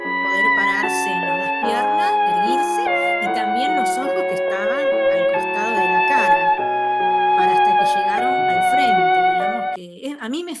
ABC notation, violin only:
X:1
M:4/4
L:1/8
Q:1/4=74
K:F#m
V:1 name="Violin"
b2 a2 g3 ^e | f2 c3 a3 | g4 f4 |]